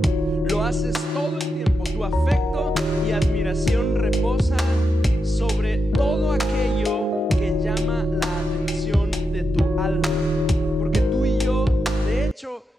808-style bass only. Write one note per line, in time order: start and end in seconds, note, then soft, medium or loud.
0.04 0.91 D#1 loud
1.67 2.14 D#1 loud
2.12 2.30 D#2 medium
2.32 3.19 D#1 medium
3.22 3.66 D#1 loud
3.68 4.37 G#1 loud
4.40 5.02 D#2 medium
5.05 5.92 G#1 loud
5.95 6.82 G#1 loud
7.31 8.90 D#1 loud
8.94 9.41 D#1 loud
9.40 9.58 F1 loud
9.59 10.46 D#1 loud
10.49 10.93 D#1 loud
10.95 11.64 G#1 loud
11.67 12.29 G#1 medium